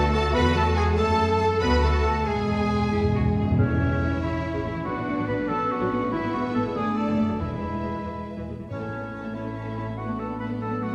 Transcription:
Already playing: double bass section D2, french horn section A3, cello section F#4, viola section A4, clarinet A4, violin section A4 A5, oboe A4, flute A5
0.12 french horn section A3, viola section A4, oboe A4, violin section A4 A5, clarinet A4, flute A5
0.33 double bass section E2, french horn section B3, oboe B4, viola section B4, violin section B4 B5, clarinet B4, flute B5
0.54 french horn section A3, viola section A4, violin section A4 A5, oboe A4, clarinet A4, flute A5
0.75 french horn section G#3, violin section G#4 G#5, viola section G#4, oboe G#4, clarinet G#4, flute G#5
0.96 double bass section F#2, french horn section A3, viola section A4, cello section A4, oboe A4, clarinet A4, violin section A4 A5, flute A5
1.38 french horn section A3, viola section A4, violin section A4 A5, oboe A4, clarinet A4, flute A5
1.60 double bass section D2, french horn section B3, cello section F#4, viola section B4, clarinet B4, violin section B4 B5, oboe B4, flute B5
1.82 french horn section A3, viola section A4, violin section A4 A5, oboe A4, clarinet A4, flute A5
2.26 double bass section E2, timpani E2, french horn section G#3, viola section G#4, clarinet G#4, cello section G#4, violin section G#4 G#5, oboe G#4, flute G#5
2.35 timpani E2
2.43 timpani E2
2.51 timpani E2
2.59 timpani E2
2.66 timpani E2
2.73 timpani E2
2.81 timpani E2
2.88 timpani E2, double bass section E2
2.92 timpani E2, cello section E4
3.04 timpani E2
3.12 timpani E2, cello section F#4
3.20 timpani E2
3.27 timpani E2
3.35 timpani E2, cello section G#4
3.42 timpani E2
3.51 timpani E2
3.58 double bass section A1, timpani A2, viola section C#3, french horn section E3 C#4, clarinet C#4, cello section E4, violin section C#5 E5, flute C#5
3.69 double bass section A1, viola section A3
3.80 double bass section A1, viola section E3
3.91 double bass section A1, viola section C#3
4.01 double bass section A1, viola section A3
4.11 double bass section A1, viola section E3
4.22 double bass section A1, viola section C#3, french horn section E3 C#4, clarinet E4, flute E5
4.54 double bass section A1, viola section C#3
4.63 double bass section A1, viola section A3, clarinet E4, flute E5
4.74 double bass section A1, viola section E3
4.84 double bass section A1, viola section F#3, french horn section B3 D4, cello section D4, clarinet F#4, violin section B4 D5, flute F#5
4.96 double bass section A1, viola section B3
5.07 double bass section A1, viola section A3
5.17 double bass section A1, viola section F#3
5.27 double bass section A1, viola section B3, clarinet B4, flute B5
5.38 double bass section A1, viola section A3
5.48 double bass section A1, viola section F#3, french horn section B3 D4, cello section C#4, clarinet A4, flute A5
5.71 clarinet F#4, flute F#5
5.81 double bass section A1, viola section F#3
5.91 double bass section A1, viola section B3
6.02 double bass section A1, viola section A3
6.12 double bass section G#1, viola section E3, cello section B3, french horn section B3 E4, clarinet E4, violin section E5, flute E5
6.23 double bass section G#1, viola section B3
6.33 double bass section G#1, viola section G#3, clarinet F#4, flute F#5
6.44 double bass section G#1, viola section E3
6.54 double bass section G#1, viola section B3, clarinet A4, flute A5
6.65 double bass section G#1, viola section G#3
6.75 double bass section F#1, viola section D3, cello section A3, french horn section A3 D4, clarinet G#4, violin section D5, flute G#5
6.97 clarinet A4, flute A5
7.08 double bass section F#1, viola section D3
7.18 double bass section F#1, viola section A3
7.29 double bass section F#1, viola section F#3
7.39 double bass section E1, timpani E2, viola section E3, cello section G#3, french horn section G#3 E4, clarinet E4, violin section B4 E5, flute E5
7.50 double bass section E1, viola section G#3
7.62 double bass section E1, viola section E3
7.73 double bass section E1, viola section E3
7.83 double bass section E1, viola section G#3
7.95 double bass section E1, viola section E3
8.05 double bass section E1, viola section E3
8.38 double bass section E1, viola section E3
8.49 double bass section E1, viola section G#3
8.60 double bass section E1, viola section E3
8.70 double bass section A1, timpani A2, cello section A3, french horn section A3 E4, viola section C#4, clarinet C#4, violin section C#5 A5, flute C#5
8.81 viola section A3, violin section A4 E5
8.90 cello section B3, viola section C#4, violin section C#5 A5
9.02 viola section A3, violin section A4 E5
9.12 cello section C#4, viola section C#4, violin section C#5 A5
9.23 viola section A3, violin section A4 E5
9.33 french horn section A3 E4, cello section C#4, viola section C#4, clarinet E4, violin section C#5 A5, flute E5
9.45 viola section A3, violin section A4 E5
9.55 viola section C#4, violin section C#5 A5
9.65 viola section A3, violin section A4 E5
9.76 viola section C#4, clarinet E4, violin section C#5 A5, flute E5
9.86 viola section A3, violin section A4 E5
9.97 cello section A3, viola section A3, french horn section B3 D4, clarinet F#4, violin section B4 F#5, flute F#5
10.08 viola section B3, violin section A4 D5
10.18 viola section A3, clarinet A4, violin section B4 F#5, flute A5
10.29 viola section B3, violin section A4 D5
10.38 viola section A3, violin section B4 F#5, clarinet B4, flute B5
10.50 viola section B3, violin section A4 D5
10.60 cello section F#3, viola section A3, french horn section B3 D4, clarinet A4, violin section B4 F#5, flute A5
10.71 viola section B3, violin section A4 D5
10.82 viola section A3, clarinet F#4, violin section B4 F#5, flute F#5

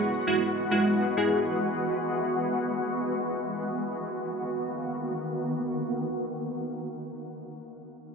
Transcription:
Already playing: ambient pad E3 G#3 B3 F#4
0.27 synth keys G#3 E4 F#4
0.71 synth keys G#3 E4 F#4
1.17 synth keys G#3 E4 G#4
4.01 ambient pad D#3 A#3 B3 F#4

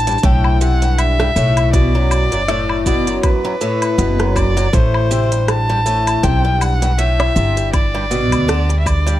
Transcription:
Already playing: upright bass A1, violin A5
0.07 twelve-string acoustic guitar G2, closed hi-hat, shaker
0.11 shaker
0.18 shaker
0.23 upright bass B1, twelve-string acoustic guitar A2, violin G5, kick, closed hi-hat, shaker
0.44 low woodblock
0.61 twelve-string acoustic guitar C3, violin F#5, shaker
0.82 twelve-string acoustic guitar G2, closed hi-hat, shaker
0.98 violin E5, closed hi-hat, low woodblock, shaker
1.20 twelve-string acoustic guitar G2, cross-stick
1.36 upright bass B1, twelve-string acoustic guitar A2, shaker
1.57 closed hi-hat, low woodblock, shaker
1.73 twelve-string acoustic guitar B2, violin D5, kick, closed hi-hat, shaker
1.95 twelve-string acoustic guitar F#2
2.11 low woodblock, shaker
2.32 upright bass F#1, twelve-string acoustic guitar F#2, closed hi-hat, shaker
2.48 twelve-string acoustic guitar A2, cross-stick, closed hi-hat, shaker
2.69 low woodblock
2.86 twelve-string acoustic guitar B2, violin D5, kick, shaker
3.07 twelve-string acoustic guitar F#2, closed hi-hat, shaker
3.23 violin B4, kick, closed hi-hat, low woodblock, shaker
3.45 twelve-string acoustic guitar F#2
3.61 twelve-string acoustic guitar A2, shaker
3.82 closed hi-hat, low woodblock, shaker
3.98 upright bass F#1, twelve-string acoustic guitar B2, closed hi-hat, shaker
4.19 twelve-string acoustic guitar F#2, cross-stick, closed hi-hat
4.36 violin D5, kick, low woodblock, shaker
4.57 twelve-string acoustic guitar F#2, closed hi-hat, shaker
4.73 upright bass A1, twelve-string acoustic guitar A2, violin C5, kick, closed hi-hat, shaker
4.94 low woodblock
5.11 twelve-string acoustic guitar C3, shaker
5.32 twelve-string acoustic guitar G2, closed hi-hat, shaker
5.48 violin A5, cross-stick, closed hi-hat, low woodblock, shaker
5.69 twelve-string acoustic guitar G2
5.86 twelve-string acoustic guitar A2, shaker
6.07 closed hi-hat, low woodblock, shaker
6.23 upright bass B1, twelve-string acoustic guitar C3, violin G5, kick, closed hi-hat, shaker
6.45 twelve-string acoustic guitar G2
6.61 violin F#5, low woodblock, shaker
6.82 twelve-string acoustic guitar G2, closed hi-hat, shaker
6.98 twelve-string acoustic guitar A2, violin E5, closed hi-hat, shaker
7.20 cross-stick, closed hi-hat, low woodblock
7.36 upright bass G1, twelve-string acoustic guitar C3, shaker
7.57 twelve-string acoustic guitar G2, closed hi-hat, shaker
7.74 violin D5, kick, closed hi-hat, low woodblock, shaker
7.94 twelve-string acoustic guitar G2
8.11 twelve-string acoustic guitar B2, shaker
8.32 upright bass D2, closed hi-hat, low woodblock, shaker
8.48 twelve-string acoustic guitar D3, cross-stick, closed hi-hat, shaker
8.69 twelve-string acoustic guitar G2, closed hi-hat
8.80 violin E5
8.86 violin D5, kick, low woodblock, shaker
9.06 twelve-string acoustic guitar G2, closed hi-hat, shaker

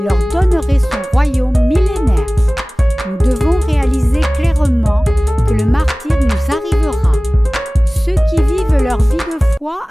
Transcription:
0.10 808-style bass G#1, grand piano G#4, kick, closed hi-hat
0.21 closed hi-hat
0.30 808-style bass C2, grand piano A4, closed hi-hat
0.42 808-style bass G#1, kick, closed hi-hat
0.51 grand piano G#4, closed hi-hat
0.62 808-style bass C2, closed hi-hat
0.72 808-style bass G#1, kick
0.83 grand piano C5, closed hi-hat
0.92 grand piano C#5, clap, closed hi-hat
1.04 closed hi-hat
1.13 808-style bass G#1, kick, closed hi-hat
1.25 closed hi-hat
1.34 808-style bass G#1, closed hi-hat
1.55 808-style bass G#1, grand piano D#5, kick, closed hi-hat
1.75 808-style bass G#1, grand piano G#4, kick, closed hi-hat
1.86 closed hi-hat
1.96 grand piano A4, closed hi-hat
2.07 808-style bass G#1, kick, closed hi-hat
2.17 grand piano G#4, closed hi-hat
2.28 closed hi-hat
2.37 808-style bass G#1, kick, open hi-hat
2.48 grand piano C5, closed hi-hat
2.58 clap, closed hi-hat
2.69 closed hi-hat
2.79 808-style bass G#1, grand piano C#5, kick, closed hi-hat
2.90 closed hi-hat
2.99 clap, closed hi-hat
3.20 808-style bass G#1, grand piano G#4, kick, closed hi-hat
3.26 closed hi-hat
3.31 closed hi-hat
3.36 closed hi-hat
3.41 808-style bass C#2, grand piano G#4, kick, closed hi-hat
3.52 closed hi-hat
3.61 grand piano A4, closed hi-hat
3.73 808-style bass C2, kick, closed hi-hat
3.82 grand piano G#4, closed hi-hat
3.94 closed hi-hat
4.03 808-style bass C#2, kick
4.14 grand piano C5, closed hi-hat
4.23 grand piano C#5, clap, closed hi-hat
4.35 closed hi-hat
4.44 808-style bass C#2, kick, closed hi-hat
4.56 closed hi-hat
4.65 808-style bass C#2, closed hi-hat
4.86 808-style bass C#2, grand piano D#5, kick, closed hi-hat
5.06 808-style bass C#2, grand piano G#4, kick, closed hi-hat
5.17 closed hi-hat
5.27 grand piano A4, closed hi-hat
5.38 808-style bass G#2, kick, closed hi-hat
5.47 grand piano G#4, closed hi-hat
5.59 closed hi-hat
5.68 808-style bass C#2, kick
5.79 grand piano C5, closed hi-hat
5.89 clap, closed hi-hat
6.00 closed hi-hat
6.10 808-style bass C#2, grand piano C#5, kick, closed hi-hat
6.22 closed hi-hat
6.31 clap, closed hi-hat
6.52 grand piano G#4, closed hi-hat
6.72 808-style bass G#1, grand piano G#4, kick, closed hi-hat
6.83 closed hi-hat
6.92 808-style bass C2, grand piano A4, closed hi-hat
7.04 808-style bass G#1, kick, closed hi-hat
7.13 grand piano G#4, closed hi-hat
7.24 808-style bass C2, closed hi-hat
7.34 808-style bass G#1, kick
7.45 grand piano C5, closed hi-hat
7.55 grand piano C#5, clap, closed hi-hat
7.66 closed hi-hat
7.75 808-style bass G#1, kick, closed hi-hat
7.87 closed hi-hat
7.96 808-style bass G#1, closed hi-hat
8.17 808-style bass G#1, grand piano D#5, kick, closed hi-hat
8.37 808-style bass G#1, grand piano G#4, kick, closed hi-hat
8.48 closed hi-hat
8.58 grand piano A4, closed hi-hat
8.69 808-style bass G#1, kick, closed hi-hat
8.79 grand piano G#4, closed hi-hat
8.90 closed hi-hat
8.99 808-style bass G#1, kick, open hi-hat
9.10 grand piano C5, closed hi-hat
9.20 clap, closed hi-hat
9.31 closed hi-hat
9.41 808-style bass G#1, grand piano C#5, kick, closed hi-hat
9.52 closed hi-hat

